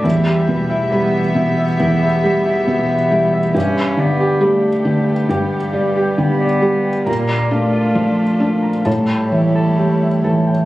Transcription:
X:1
M:4/4
L:1/16
Q:1/4=68
K:Glyd
V:1 name="Harp"
E G B E B2 E e E e B E e B E e | G B d G d2 G g G g d G g d G g | _b d =f =F f3 b A g e A g e A g |]
V:2 name="String section"
[B,Ge]16 | [B,G]16 | [D=F]8 [G,Ec]8 |]
V:3 name="Cello"
G,4 B,12 | C2 B,2 A,4 G,4 B,4 | _B,2 A,6 G,8 |]
V:4 name="Felt piano" clef=bass
E,,2 B,,2 G,2 B,,2 E,,2 G,2 B,,2 G,2 | G,,2 D,2 G,2 D,2 G,,2 G,2 D,2 G,2 | _B,,2 D2 =F,2 D2 A,,2 E,2 G,2 E,2 |]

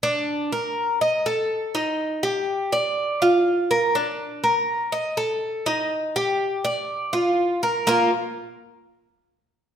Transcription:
X:1
M:4/4
L:1/8
Q:1/4=123
K:Bb
V:1 name="Cuban tres"
D2 B2 e A2 E- | E G2 d2 F2 B | D2 B2 e A2 E- | E G2 d2 F2 B |
[B,FB] z6 z |]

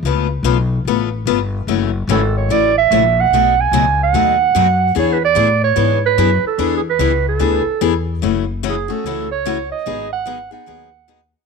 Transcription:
X:1
M:4/4
L:1/8
Q:"Swing" 1/4=147
K:F#m
V:1 name="Clarinet"
z8 | z2 A c d e2 f- | f g2 f4- f | (3c B d- d c2 B2 A- |
(3A G B- B A4 z | z2 G A2 c2 ^d- | ^d f2 f4 z |]
V:2 name="Steel-string acoustic guitar"
[C,A,B,^EB] z [C,A,B,EB] z [C,A,B,EB] z [C,A,B,EB] z | [C,E,A,CF] z [C,E,A,CF] z [C,E,A,CF] z [C,E,A,CF] z | [B,,F,A,^DF] z [B,,F,A,DF] z [B,,F,A,DF] z [B,,F,A,DF] z | [E,B,DG] z [E,B,DG] z [E,B,DG] z [E,B,DG] z |
[E,B,DG] z [E,B,DG] z [E,B,DG] z [E,B,DG] z | [C,E,A,CF] z [C,E,A,CF] [A,CF] [C,E,A,CF] z [C,E,A,CF] z | [^D,F,B,^DG] z [D,F,B,DG] [B,DG] [D,F,B,DG] z [D,F,B,DG] z |]
V:3 name="Upright bass" clef=bass
C,,2 B,,,2 A,,,2 =G,,,2 | F,,,2 G,,,2 A,,,2 ^A,,,2 | B,,,2 C,,2 ^D,,2 F,,2 | E,,2 A,,2 G,,2 F,, z |
E,,2 C,,2 D,, z E,,2 | F,,,4 C,,4 | G,,,4 ^D,,4 |]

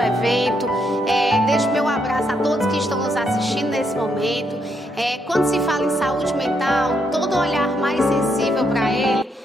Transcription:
X:1
M:6/8
L:1/8
Q:3/8=92
K:D
V:1 name="Grand piano"
g2 a b2 g | a e2 f z2 | B2 d f2 e | d3 z3 |
[DFA]2 [FAd]2 e f | [Bdg] e d [DGB]3 | [GAc]2 [Ace]2 f g |]
V:2 name="Grand piano"
B,, [G,DB] [G,DB] [G,DB] [G,DB] [G,DB] | A,, [A,CA] [A,CA] D,, [A,DA] [A,DA] | G,, [G,DB] [G,DB] A,, [G,CA] [G,CA] | [D,DA]3 z3 |
[D,,D,] [F,D] [F,D] [D,,D,] [F,D] [F,D] | [D,,D,] [G,B,D] [G,B,D] [D,,D,] [G,B,D] [G,B,D] | [C,,C,] [G,A,E] [G,A,E] [C,,C,] [G,A,E] [G,A,E] |]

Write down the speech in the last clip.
evento. É, deixo meu abraço a todos que estão nos assistindo nesse momento. É, quando se fala em saúde mental, todo olhar mais sensível para ele